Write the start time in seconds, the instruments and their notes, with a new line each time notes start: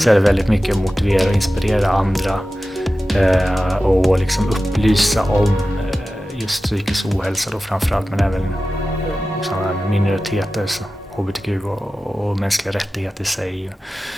0.26 fm bass D#1, kick, closed hi-hat
0.39 synth pluck C#4, closed hi-hat
0.63 synth pluck F#4, closed hi-hat
0.73 closed hi-hat
0.87 synth pluck C#4, closed hi-hat
0.97 fm bass D#1, kick
1.10 synth pluck A#4, closed hi-hat
1.20 synth pluck C#4, snare, closed hi-hat
1.34 kick, closed hi-hat
1.44 fm bass D#1, synth pluck C#4
1.58 closed hi-hat
1.68 synth pluck F#4, closed hi-hat
1.81 closed hi-hat
1.91 synth pluck C#4
2.15 synth pluck A#4, kick, closed hi-hat
2.28 synth pluck C#4, closed hi-hat
2.52 synth pluck C#4, closed hi-hat
2.63 closed hi-hat
2.76 synth pluck F#4, closed hi-hat
2.86 fm bass D#1, kick
2.99 synth pluck C#4, closed hi-hat
3.10 fm bass D#1, kick, snare, closed hi-hat
3.23 synth pluck A#4, closed hi-hat
3.28 closed hi-hat
3.33 fm bass F#1, synth pluck C#4, kick, closed hi-hat
3.40 closed hi-hat
3.47 closed hi-hat
3.57 synth pluck C#4, closed hi-hat
3.70 closed hi-hat
3.81 fm bass A#1, synth pluck F#4
4.04 fm bass F#1, string machine F#3, synth pluck C#4, kick, closed hi-hat
4.17 closed hi-hat
4.28 synth pluck A#4
4.41 synth pluck C#4, string machine F#4, closed hi-hat
4.51 string machine G#4, closed hi-hat
4.56 closed hi-hat
4.59 closed hi-hat
4.65 synth pluck C#4, closed hi-hat
4.67 closed hi-hat
4.72 fm bass F#1, kick, closed hi-hat
4.85 synth pluck G#4, string machine A#4, closed hi-hat
4.90 string machine C#5
4.99 snare, closed hi-hat
5.12 synth pluck C#4, kick, closed hi-hat
5.22 fm bass F#1
5.35 synth pluck A#4
5.46 synth pluck C#4, closed hi-hat
5.59 closed hi-hat
5.70 synth pluck C#4
5.93 kick, closed hi-hat
6.06 closed hi-hat
6.30 closed hi-hat
6.40 closed hi-hat
6.54 closed hi-hat
6.64 kick
6.77 closed hi-hat
6.88 kick, snare, closed hi-hat
7.11 kick, closed hi-hat
7.25 closed hi-hat
7.35 closed hi-hat
7.48 closed hi-hat
7.82 fm bass D#1, string machine D#3, synth pluck C#4, kick
7.90 string machine D#4
7.98 string machine F4
8.04 string machine F#4
8.11 string machine C#5
8.19 fm bass D#1, synth pluck C#4, kick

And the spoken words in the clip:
så är det väldigt mycket att motivera och inspirera andra eh, och liksom upplysa om eh, just psykisk ohälsa då framförallt men även eh, sådana minoriteter, som hbtq och, och mänskliga rättigheter i sig.